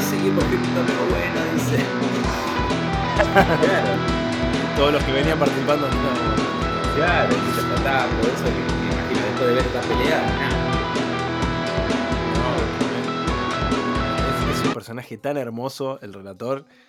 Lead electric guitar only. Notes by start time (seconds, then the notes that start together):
2.56 B4
2.72 E4
2.88 G4
3.04 B4
3.18 E4
3.33 G4
3.46 B4
3.62 E4
3.78 G4
3.96 E4
5.71 E5
5.94 C#5
6.17 E5
6.39 C#5
6.63 E5
7.07 E5
7.32 E5
9.37 E5
9.92 B4
10.07 E4
10.22 G4
10.37 B4
10.54 E4
10.68 G4
10.84 B4
10.98 E4
11.13 G4
11.29 E4
13.08 E5
13.30 C#5
13.53 E5
13.77 C#5
14.00 E5
14.47 E5
14.67 E5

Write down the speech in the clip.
Sí, por fin un torneo bueno, dice. Claro, Todos los que venían participando, no, maldita sea. claro, Mr. Satan, todo eso que, que imagino, después de ver esta pelea, no es nada. No, tremendo. Tremendo. Es, es un personaje tan hermoso, el relator,